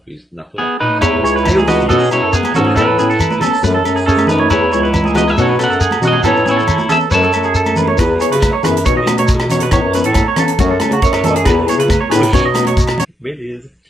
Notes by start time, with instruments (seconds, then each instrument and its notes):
0.58 clean electric guitar B3 G#4
0.80 clean electric guitar D#4 B4
1.01 bass clarinet E2, steel-string acoustic guitar B3 E4 G#4, clean electric guitar E4 B4 C#5, low agogo, shekere
1.13 bass clarinet E2
1.23 bass clarinet C#2, steel-string acoustic guitar E4 G#4, clean electric guitar C#5, shekere
1.36 clean electric guitar B4, shekere
1.45 low conga, low agogo, shekere
1.57 clean electric guitar G#4, high conga, shekere
1.66 steel-string acoustic guitar E4 G#4, clean electric guitar F#4 B4 D#5, low conga, low agogo, shekere
1.80 shekere
1.89 bass clarinet B2, steel-string acoustic guitar D#3 B3 C#4 F#4, clean electric guitar F#4 A4 D#5, high conga, shekere
2.00 clean electric guitar G#4
2.11 bass clarinet B2, steel-string acoustic guitar B3 C#4 F#4, clean electric guitar E4 C#5, low agogo, shekere
2.23 bass clarinet F#2, clean electric guitar A4
2.33 clean electric guitar B3 G#4, shekere
2.43 high conga, low agogo, shekere
2.54 bass clarinet G#2, steel-string acoustic guitar B3 C#4 F#4, clean electric guitar C#4 F#4 A4, low conga, shekere
2.65 clean electric guitar G#4, high conga
2.76 bass clarinet A2, steel-string acoustic guitar E3 B3 C#4 A4, clean electric guitar E4 A4 B4, low agogo, shekere
2.88 bass clarinet A2
2.98 bass clarinet A2, steel-string acoustic guitar B3 C#4 A4, clean electric guitar G#4, shekere
3.10 clean electric guitar A4, shekere
3.19 low conga, low agogo, shekere
3.30 clean electric guitar B4, high conga, shekere
3.41 steel-string acoustic guitar B3 C#4 A4, clean electric guitar A4, low conga, low agogo, shekere
3.54 shekere
3.63 bass clarinet F#2, steel-string acoustic guitar F#3 A3 C#4 A4, clean electric guitar B4, high conga, shekere
3.74 clean electric guitar A4
3.84 bass clarinet F#2, steel-string acoustic guitar A3 C#4 A4, low agogo, shekere
3.96 clean electric guitar G#4, shekere
4.06 clean electric guitar C#4 G#4 A4, shekere
4.17 high conga, low agogo, shekere
4.27 steel-string acoustic guitar C#4 A4, clean electric guitar D#4 B4, low conga, shekere
4.31 steel-string acoustic guitar A3, clean electric guitar B4
4.38 clean electric guitar C#5, high conga
4.49 bass clarinet E2, steel-string acoustic guitar E3 B3 E4 G#4, clean electric guitar E4 B4 C#5, low agogo, shekere
4.62 bass clarinet E2
4.72 bass clarinet C#2, steel-string acoustic guitar B3 E4 G#4, clean electric guitar C#5, shekere
4.83 clean electric guitar B4, shekere
4.93 low conga, low agogo, shekere
5.04 clean electric guitar G#4, high conga, shekere
5.14 steel-string acoustic guitar B3 E4 G#4, clean electric guitar F#4 B4 D#5, low conga, low agogo, shekere
5.28 clean electric guitar G#4 E5, shekere
5.36 bass clarinet B2, steel-string acoustic guitar D#3 B3 C#4 F#4, clean electric guitar F#4 A4, high conga, shekere
5.42 clean electric guitar C#5
5.49 clean electric guitar B4
5.58 bass clarinet B2, steel-string acoustic guitar B3 C#4 F#4, clean electric guitar A4, low agogo, shekere
5.64 clean electric guitar F#5
5.69 bass clarinet F#2, clean electric guitar A4, shekere
5.81 clean electric guitar G#4, shekere
5.91 high conga, low agogo, shekere
6.01 bass clarinet B2, steel-string acoustic guitar B3 C#4 F#4, clean electric guitar F#4, low conga, shekere
6.07 clean electric guitar D#5
6.13 clean electric guitar G#4, high conga
6.23 bass clarinet A2, steel-string acoustic guitar E3 B3 C#4, clean electric guitar E4 A4, low agogo, shekere
6.28 clean electric guitar C#5
6.36 bass clarinet A2, shekere
6.46 bass clarinet A2, steel-string acoustic guitar B3 C#4, clean electric guitar E4 G#4, high conga, shekere
6.51 clean electric guitar C#5
6.56 clean electric guitar A4, shekere
6.67 low conga, low agogo, shekere
6.78 muted clean electric guitar stroke, high conga, shekere
6.89 steel-string acoustic guitar B3 C#4, clean electric guitar G#4 A4 E5, low conga, low agogo, shekere
7.11 bass clarinet F#2, steel-string acoustic guitar F#3 A3, clean electric guitar B4 C#5 A5, muted steel-string acoustic guitar stroke, shekere
7.23 clean electric guitar A4, shekere
7.33 bass clarinet F#2, steel-string acoustic guitar A3, low agogo, shekere
7.43 clean electric guitar G#4, shekere
7.55 clean electric guitar A4, shekere
7.66 high conga, low agogo, shekere
7.76 steel-string acoustic guitar C#4, clean electric guitar B4, low conga, shekere
7.80 steel-string acoustic guitar A3
7.87 clean electric guitar C#5, high conga
7.98 bass clarinet E2, steel-string acoustic guitar E3 B3 E4 G#4, clean electric guitar B4, kick, cross-stick, closed hi-hat, low agogo, shekere
8.20 steel-string acoustic guitar B3 E4 G#4, clean electric guitar C#5, closed hi-hat, shekere
8.31 bass clarinet C#3, clean electric guitar B4, closed hi-hat
8.42 kick, cross-stick, closed hi-hat, high conga, low agogo, shekere
8.53 clean electric guitar C#5
8.63 bass clarinet F#2, steel-string acoustic guitar B3 E4 G#4, clean electric guitar B4, cross-stick, closed hi-hat, low conga, low agogo, shekere
8.77 closed hi-hat
8.85 bass clarinet B2, steel-string acoustic guitar D#3 B3 C#4 F#4, clean electric guitar C#5, kick, closed hi-hat, shekere
8.95 bass clarinet B2, clean electric guitar D#5
9.06 steel-string acoustic guitar B3 C#4 F#4, cross-stick, closed hi-hat, high conga, low agogo, shekere
9.18 bass clarinet B2, clean electric guitar C#5, closed hi-hat, high conga
9.28 muted clean electric guitar stroke, kick, closed hi-hat, shekere
9.40 cross-stick, low agogo
9.49 steel-string acoustic guitar B3 C#4 F#4, clean electric guitar C#5, closed hi-hat, low conga, shekere
9.60 bass clarinet B2, clean electric guitar B4, closed hi-hat
9.71 bass clarinet A2, steel-string acoustic guitar E3 B3 C#4, clean electric guitar C#5, kick, cross-stick, closed hi-hat, low agogo, shekere
9.82 bass clarinet F#2
9.93 steel-string acoustic guitar B3 C#4, clean electric guitar B4, closed hi-hat, shekere
10.04 bass clarinet A2, clean electric guitar A4, closed hi-hat
10.14 kick, cross-stick, closed hi-hat, high conga, low agogo, shekere
10.28 clean electric guitar C#5
10.36 steel-string acoustic guitar C#4, clean electric guitar A4, cross-stick, closed hi-hat, low conga, low agogo, shekere
10.41 steel-string acoustic guitar B3
10.48 closed hi-hat
10.58 bass clarinet F#2, steel-string acoustic guitar F#3 A3 C#4, clean electric guitar F#4, kick, closed hi-hat, shekere
10.71 clean electric guitar A4
10.80 steel-string acoustic guitar C#4, cross-stick, closed hi-hat, high conga, low agogo, shekere
10.84 steel-string acoustic guitar A3
10.91 bass clarinet C#3, clean electric guitar F#4, closed hi-hat, high conga
11.02 bass clarinet F#2, clean electric guitar C#5, kick, closed hi-hat, shekere
11.13 cross-stick, low agogo
11.23 steel-string acoustic guitar A3 C#4, clean electric guitar A4, closed hi-hat, low conga, shekere
11.36 clean electric guitar G#4, closed hi-hat
11.45 bass clarinet E2, steel-string acoustic guitar E3 B3 E4 G#4, clean electric guitar B4, kick, cross-stick, closed hi-hat, low agogo, shekere
11.67 steel-string acoustic guitar B3 E4 G#4, clean electric guitar C#5, closed hi-hat, shekere
11.78 bass clarinet C#3, clean electric guitar B4, closed hi-hat
11.88 kick, cross-stick, closed hi-hat, high conga, low agogo, shekere
12.00 clean electric guitar C#5
12.10 bass clarinet A2, steel-string acoustic guitar B3 E4 G#4, clean electric guitar B4, cross-stick, closed hi-hat, low agogo
12.14 shekere
12.23 closed hi-hat
12.32 bass clarinet B2, steel-string acoustic guitar D#3 B3 C#4 F#4, clean electric guitar C#5, kick, closed hi-hat, shekere
12.44 bass clarinet B2, clean electric guitar D#5
12.54 steel-string acoustic guitar F#4, cross-stick, closed hi-hat, high conga, low agogo, shekere
12.58 steel-string acoustic guitar B3 C#4
12.65 bass clarinet B2, clean electric guitar C#5, closed hi-hat, high conga
12.77 kick, closed hi-hat, shekere
12.87 cross-stick, low agogo
12.98 steel-string acoustic guitar C#4 F#4, clean electric guitar C#5, closed hi-hat, low conga, shekere